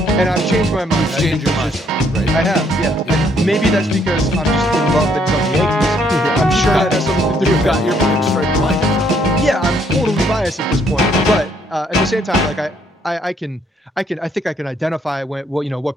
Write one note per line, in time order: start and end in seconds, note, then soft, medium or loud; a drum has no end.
0.00 0.20 F#3 loud
0.08 0.31 G#1 medium
0.08 0.19 D#3 medium
0.08 0.24 F#3 medium
0.08 0.24 G#3 medium
0.08 0.19 G#3 medium
0.08 0.19 A#3 medium
0.08 0.23 D#4 loud
0.08 0.23 A#4 loud
0.08 muted clean electric guitar stroke loud
0.08 kick loud
0.08 closed hi-hat medium
0.08 shekere medium
0.24 muted clean electric guitar stroke soft
0.24 shekere soft
0.35 0.75 D#3 medium
0.35 0.76 G#3 medium
0.35 0.76 C4 loud
0.35 muted clean electric guitar stroke soft
0.35 snare medium
0.35 closed hi-hat soft
0.35 high conga medium
0.35 claves medium
0.35 shekere medium
0.50 0.73 G#1 medium
0.50 0.67 F3 medium
0.50 0.62 C4 medium
0.50 0.62 D#4 medium
0.50 0.62 A#4 medium
0.50 snare soft
0.50 closed hi-hat medium
0.50 high conga medium
0.50 shekere soft
0.63 muted clean electric guitar stroke soft
0.63 closed hi-hat medium
0.63 claves medium
0.63 shekere medium
0.79 muted clean electric guitar stroke soft
0.79 shekere soft
0.90 1.03 G#1 medium
0.90 1.06 F#3 loud
0.90 1.06 C4 loud
0.90 1.06 D#4 loud
0.90 1.05 A#4 loud
0.90 snare soft
0.90 open hi-hat medium
0.90 high conga medium
0.90 low conga medium
0.90 shekere medium
1.06 muted clean electric guitar stroke soft
1.06 snare soft
1.06 closed hi-hat soft
1.06 shekere soft
1.18 1.31 F#1 medium
1.18 1.27 D#3 medium
1.18 closed hi-hat medium
1.18 claves medium
1.18 shekere medium
1.33 1.49 D#3 medium
1.33 muted clean electric guitar stroke medium
1.33 shekere soft
1.46 1.68 G#1 medium
1.46 1.61 F#3 medium
1.46 1.60 C4 medium
1.46 1.60 D#4 medium
1.46 1.60 A#4 medium
1.46 kick medium
1.46 snare medium
1.46 closed hi-hat medium
1.46 high conga medium
1.46 shekere medium
1.60 muted clean electric guitar stroke soft
1.60 snare soft
1.60 claves medium
1.60 shekere soft
1.73 snare soft
1.73 closed hi-hat medium
1.73 shekere medium
1.88 1.99 F#3 medium
1.88 1.99 C4 medium
1.88 1.99 D#4 medium
1.88 2.00 A#4 medium
1.88 shekere soft
2.00 2.12 G#1 medium
2.00 2.16 C3 medium
2.00 muted clean electric guitar stroke soft
2.00 kick medium
2.00 closed hi-hat medium
2.00 low conga medium
2.00 shekere medium
2.15 2.25 C2 medium
2.15 kick medium
2.15 closed hi-hat soft
2.15 high conga medium
2.15 claves medium
2.15 shekere soft
2.27 2.40 G#1 medium
2.27 2.36 D#3 medium
2.27 2.42 F#3 medium
2.27 2.42 C4 medium
2.27 2.41 D#4 medium
2.27 2.41 A#4 medium
2.27 kick loud
2.27 closed hi-hat medium
2.27 shekere medium
2.42 2.50 F3 medium
2.42 muted clean electric guitar stroke medium
2.42 snare soft
2.42 shekere soft
2.54 2.65 D#3 medium
2.54 2.71 D#3 medium
2.54 2.65 G#3 medium
2.54 2.65 C4 medium
2.54 muted clean electric guitar stroke medium
2.54 muted fingered electric bass stroke soft
2.54 snare medium
2.54 closed hi-hat medium
2.54 high conga loud
2.54 claves medium
2.54 shekere medium
2.70 2.92 F#1 medium
2.70 2.81 C4 medium
2.70 2.82 D#4 medium
2.70 2.82 A#4 medium
2.70 closed hi-hat medium
2.70 high conga medium
2.70 shekere soft
2.82 3.02 D#3 medium
2.82 3.02 G#3 medium
2.82 3.02 C4 loud
2.82 muted clean electric guitar stroke soft
2.82 closed hi-hat medium
2.82 high conga medium
2.82 claves medium
2.82 shekere medium
2.97 muted clean electric guitar stroke soft
2.97 shekere soft
3.09 3.38 C2 medium
3.09 3.26 D#3 medium
3.09 3.24 F#3 loud
3.09 3.24 C4 medium
3.09 3.24 A#4 loud
3.09 muted clean electric guitar stroke loud
3.09 snare soft
3.09 open hi-hat medium
3.09 high conga medium
3.09 low conga medium
3.09 shekere medium
3.25 muted clean electric guitar stroke soft
3.25 kick medium
3.25 closed hi-hat soft
3.25 high conga medium
3.25 shekere soft
3.36 3.49 G#2 loud
3.36 3.42 G#3 medium
3.36 3.42 C4 loud
3.36 closed hi-hat medium
3.36 low conga medium
3.36 claves medium
3.36 shekere medium
3.51 3.75 D#3 medium
3.51 3.76 G#3 medium
3.51 3.76 C4 medium
3.51 muted clean electric guitar stroke soft
3.51 snare soft
3.51 shekere soft
3.64 3.98 G#2 medium
3.64 3.79 F#3 medium
3.64 3.80 G#3 medium
3.64 3.79 C4 medium
3.64 3.79 D#4 medium
3.64 3.79 A#4 medium
3.64 kick medium
3.64 snare medium
3.64 closed hi-hat medium
3.64 high conga loud
3.64 shekere medium
3.79 muted clean electric guitar stroke soft
3.79 snare soft
3.79 claves medium
3.79 shekere soft
3.91 4.07 F#3 medium
3.91 closed hi-hat medium
3.91 shekere medium
4.05 4.16 F#1 medium
4.05 4.18 F#3 medium
4.05 4.18 C4 medium
4.05 4.18 D#4 medium
4.05 4.19 A#4 medium
4.05 shekere soft
4.18 4.31 C2 medium
4.18 4.27 D#3 medium
4.18 4.29 D#3 medium
4.18 4.29 G#3 medium
4.18 4.29 C4 medium
4.18 muted clean electric guitar stroke soft
4.18 kick medium
4.18 open hi-hat medium
4.18 low conga loud
4.18 shekere medium
4.33 4.40 F3 medium
4.33 kick medium
4.33 closed hi-hat medium
4.33 high conga medium
4.33 claves medium
4.33 shekere soft
4.45 4.68 G#1 medium
4.45 4.56 D#3 medium
4.45 4.61 F#3 medium
4.45 4.61 G#3 medium
4.45 4.57 G#3 medium
4.45 5.04 A#3 loud
4.45 4.60 C4 medium
4.45 4.57 C4 medium
4.45 5.02 A#4 medium
4.45 4.60 A#4 medium
4.45 muted clean electric guitar stroke medium
4.45 kick medium
4.45 closed hi-hat medium
4.45 shekere medium
4.61 muted clean electric guitar stroke soft
4.61 snare soft
4.61 shekere soft
4.72 5.13 D#3 medium
4.72 5.13 G#3 medium
4.72 5.13 C4 medium
4.72 muted clean electric guitar stroke soft
4.72 snare medium
4.72 closed hi-hat medium
4.72 high conga medium
4.72 claves medium
4.72 shekere medium
4.87 5.10 G#1 medium
4.87 5.04 F3 medium
4.87 5.00 C4 soft
4.87 5.01 D#4 medium
4.87 5.01 A#4 medium
4.87 snare soft
4.87 closed hi-hat medium
4.87 shekere soft
4.99 5.56 F#3 medium
4.99 5.55 F#4 medium
4.99 muted clean electric guitar stroke soft
4.99 closed hi-hat medium
4.99 high conga medium
4.99 claves medium
4.99 shekere medium
5.14 muted clean electric guitar stroke soft
5.14 shekere soft
5.27 5.40 G#1 loud
5.27 5.43 F#3 medium
5.27 5.43 C4 medium
5.27 5.42 D#4 medium
5.27 5.42 A#4 medium
5.27 open hi-hat medium
5.27 high conga medium
5.27 low conga medium
5.27 shekere medium
5.42 muted clean electric guitar stroke soft
5.42 snare soft
5.42 closed hi-hat soft
5.42 high conga medium
5.42 shekere soft
5.54 5.67 F#1 loud
5.54 5.64 D#3 medium
5.54 5.95 G#3 medium
5.54 5.95 G#4 medium
5.54 closed hi-hat medium
5.54 low conga medium
5.54 claves medium
5.54 shekere medium
5.69 5.85 D#3 medium
5.69 muted clean electric guitar stroke soft
5.69 shekere soft
5.81 6.04 G#1 medium
5.81 5.97 F#3 medium
5.81 5.97 C4 medium
5.81 5.97 D#4 medium
5.81 5.97 A#4 medium
5.81 kick medium
5.81 snare medium
5.81 closed hi-hat medium
5.81 high conga medium
5.81 shekere medium
5.98 6.39 A#3 loud
5.98 6.42 A#4 medium
5.98 muted clean electric guitar stroke soft
5.98 claves medium
5.98 shekere soft
6.10 snare soft
6.10 closed hi-hat medium
6.10 shekere loud
6.25 6.36 F#3 medium
6.25 6.36 C4 medium
6.25 6.37 D#4 medium
6.25 6.37 A#4 medium
6.25 shekere soft
6.36 6.49 G#1 medium
6.36 6.53 C3 medium
6.36 6.92 F#4 loud
6.36 muted clean electric guitar stroke soft
6.36 kick medium
6.36 closed hi-hat soft
6.36 low conga loud
6.36 shekere medium
6.40 6.93 F#5 medium
6.50 6.61 C2 medium
6.50 kick medium
6.50 closed hi-hat medium
6.50 high conga medium
6.50 claves medium
6.50 shekere soft
6.63 6.76 G#1 loud
6.63 6.73 D#3 medium
6.63 6.79 F#3 medium
6.63 6.79 A#4 medium
6.63 muted clean electric guitar stroke medium
6.63 kick medium
6.63 closed hi-hat medium
6.63 shekere medium
6.79 6.86 F3 medium
6.79 muted clean electric guitar stroke soft
6.79 shekere soft
6.91 7.48 C3 medium
6.91 7.01 D#3 medium
6.91 7.08 D#3 medium
6.91 7.02 G#3 medium
6.91 7.02 C4 medium
6.91 muted clean electric guitar stroke soft
6.91 muted fingered electric bass stroke soft
6.91 snare medium
6.91 closed hi-hat medium
6.91 high conga medium
6.91 claves medium
6.91 shekere medium
7.06 7.28 F#1 medium
7.06 7.18 C4 soft
7.06 7.18 D#4 medium
7.06 7.18 A#4 medium
7.06 snare soft
7.06 closed hi-hat medium
7.06 shekere soft
7.18 7.38 D#3 medium
7.18 7.38 G#3 medium
7.18 7.39 C4 loud
7.18 muted clean electric guitar stroke soft
7.18 closed hi-hat medium
7.18 high conga medium
7.18 claves medium
7.18 shekere medium
7.33 muted clean electric guitar stroke soft
7.33 shekere soft
7.45 7.73 C2 loud
7.45 8.01 A#2 medium
7.45 7.62 D#3 medium
7.45 7.61 F#3 loud
7.45 7.61 C4 loud
7.45 7.60 D#4 loud
7.45 7.60 A#4 loud
7.45 open hi-hat medium
7.45 high conga medium
7.45 low conga loud
7.45 shekere medium
7.61 muted clean electric guitar stroke soft
7.61 kick medium
7.61 closed hi-hat medium
7.61 shekere soft
7.72 7.84 G#2 loud
7.72 7.78 G#3 loud
7.72 7.78 C4 loud
7.72 closed hi-hat medium
7.72 low conga medium
7.72 claves medium
7.72 shekere medium
7.87 8.11 D#3 medium
7.87 8.12 G#3 medium
7.87 8.12 C4 medium
7.87 muted clean electric guitar stroke soft
7.87 snare soft
7.87 shekere soft
7.99 8.34 G#2 loud
7.99 8.44 C3 loud
7.99 8.15 F#3 medium
7.99 8.16 G#3 medium
7.99 8.15 C4 medium
7.99 8.14 D#4 medium
7.99 8.14 A#4 medium
7.99 kick medium
7.99 snare medium
7.99 closed hi-hat medium
7.99 high conga loud
7.99 shekere medium
8.15 muted clean electric guitar stroke medium
8.15 claves medium
8.15 shekere soft
8.27 8.43 F#3 medium
8.27 closed hi-hat medium
8.27 shekere medium
8.42 8.52 F#1 medium
8.42 8.84 D#3 loud
8.42 8.54 F#3 medium
8.42 8.55 C4 medium
8.42 8.55 D#4 medium
8.42 8.55 A#4 medium
8.42 shekere soft
8.55 8.67 C2 medium
8.55 8.63 D#3 medium
8.55 8.65 D#3 medium
8.55 8.65 G#3 medium
8.55 8.65 C4 medium
8.55 muted clean electric guitar stroke soft
8.55 kick medium
8.55 open hi-hat medium
8.55 low conga loud
8.55 shekere medium
8.70 8.77 F3 medium
8.70 kick medium
8.70 snare soft
8.70 closed hi-hat medium
8.70 high conga medium
8.70 claves medium
8.70 shekere soft
8.82 9.05 G#1 loud
8.82 8.92 D#3 medium
8.82 8.97 F#3 medium
8.82 8.98 G#3 medium
8.82 8.93 G#3 medium
8.82 8.97 C4 medium
8.82 9.91 C4 medium
8.82 8.93 C4 medium
8.82 8.97 D#4 loud
8.82 8.96 A#4 loud
8.82 kick loud
8.82 closed hi-hat medium
8.82 shekere medium
8.98 muted clean electric guitar stroke soft
8.98 snare soft
8.98 shekere soft
9.09 9.49 D#3 medium
9.09 9.49 G#3 medium
9.09 9.49 C4 loud
9.09 muted clean electric guitar stroke soft
9.09 snare medium
9.09 closed hi-hat medium
9.09 high conga loud
9.09 claves medium
9.09 shekere medium
9.23 9.46 G#1 medium
9.23 9.41 F3 medium
9.23 9.36 C4 medium
9.23 9.36 D#4 medium
9.23 9.36 A#4 medium
9.23 closed hi-hat medium
9.23 high conga medium
9.23 shekere soft
9.37 muted clean electric guitar stroke soft
9.37 closed hi-hat medium
9.37 high conga medium
9.37 claves medium
9.37 shekere medium
9.51 muted clean electric guitar stroke soft
9.51 shekere soft
9.63 9.75 G#1 medium
9.63 9.79 F#3 medium
9.63 9.78 C4 loud
9.63 9.78 D#4 loud
9.63 9.77 A#4 loud
9.63 open hi-hat medium
9.63 high conga medium
9.63 low conga medium
9.63 shekere medium
9.79 muted clean electric guitar stroke medium
9.79 closed hi-hat soft
9.79 shekere soft
9.90 10.02 F#1 loud
9.90 10.00 D#3 medium
9.90 snare soft
9.90 closed hi-hat medium
9.90 low conga medium
9.90 claves medium
9.90 shekere medium
10.06 10.22 D#3 medium
10.06 muted clean electric guitar stroke soft
10.06 snare soft
10.06 shekere soft
10.16 10.40 G#1 medium
10.16 10.33 F#3 medium
10.16 10.31 C4 medium
10.16 10.32 D#4 medium
10.16 10.31 A#4 medium
10.16 kick medium
10.16 snare medium
10.16 closed hi-hat medium
10.16 high conga medium
10.16 shekere medium
10.32 muted clean electric guitar stroke soft
10.32 claves medium
10.32 shekere soft
10.45 closed hi-hat medium
10.45 shekere medium
10.59 10.71 F#3 medium
10.59 10.71 C4 medium
10.59 10.71 D#4 medium
10.59 10.71 A#4 medium
10.59 shekere soft
10.72 10.84 G#1 medium
10.72 10.88 C3 medium
10.72 muted clean electric guitar stroke soft
10.72 kick medium
10.72 closed hi-hat soft
10.72 low conga medium
10.72 shekere medium
10.87 10.97 C2 medium
10.87 kick medium
10.87 closed hi-hat soft
10.87 high conga medium
10.87 claves medium
10.87 shekere soft
10.98 11.10 G#1 medium
10.98 11.06 C3 medium
10.98 11.09 D#3 medium
10.98 11.08 F#3 loud
10.98 11.09 F#3 medium
10.98 11.08 G#3 loud
10.98 11.09 G#3 medium
10.98 11.08 C4 loud
10.98 11.09 D#4 medium
10.98 11.09 F#4 loud
10.98 11.09 G#4 medium
10.98 kick medium
10.98 snare medium
10.98 high conga medium
10.98 claves loud
10.98 shekere medium
11.12 11.23 G#1 medium
11.12 11.20 C3 loud
11.12 11.22 D#3 medium
11.12 11.21 F#3 medium
11.12 11.22 F#3 loud
11.12 11.21 G#3 medium
11.12 11.22 G#3 medium
11.12 11.21 C4 medium
11.12 11.22 D#4 medium
11.12 11.22 F#4 medium
11.12 11.22 G#4 medium
11.12 kick medium
11.12 snare medium
11.12 high conga loud
11.12 claves medium
11.12 shekere medium
11.25 11.37 G#1 loud
11.25 11.33 C3 medium
11.25 11.36 D#3 loud
11.25 11.35 F#3 loud
11.25 11.36 F#3 medium
11.25 11.35 G#3 medium
11.25 11.36 G#3 medium
11.25 11.35 C4 medium
11.25 11.36 D#4 loud
11.25 11.36 F#4 medium
11.25 11.36 G#4 loud
11.25 kick medium
11.25 snare medium
11.25 high conga medium
11.25 claves medium
11.25 shekere loud
11.95 12.05 G#1 medium
11.95 12.01 C3 medium
11.95 12.03 D#3 medium
11.95 12.03 F#3 medium
11.95 12.03 F#3 loud
11.95 12.03 G#3 medium
11.95 12.03 C4 loud
11.95 12.03 D#4 medium
11.95 12.03 F#4 medium
11.95 12.03 G#4 medium
11.95 kick medium
11.95 snare medium
11.95 high conga loud
11.95 claves loud
11.95 shekere loud
12.33 12.46 G#1 medium
12.33 12.42 C3 loud
12.33 12.44 D#3 medium
12.33 12.44 F#3 medium
12.33 12.44 G#3 medium
12.33 12.44 C4 medium
12.33 12.44 D#4 medium
12.33 12.44 F#4 medium
12.33 12.44 G#4 medium
12.33 kick medium
12.33 snare medium
12.33 high conga loud
12.33 claves loud
12.33 shekere loud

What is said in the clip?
and I've changed my mind. You've changed your mind just, though, right? I have, yeah. yeah. And maybe that's because I'm just in love that he's on the Yankees. yeah, I'm sure got, that has something to do. With it. You've got that. your pinstripe blinders on. Yeah, I'm totally biased at this point, yeah. but uh, at the same time, like I, I, I, can, I can, I think I can identify what, what you know, what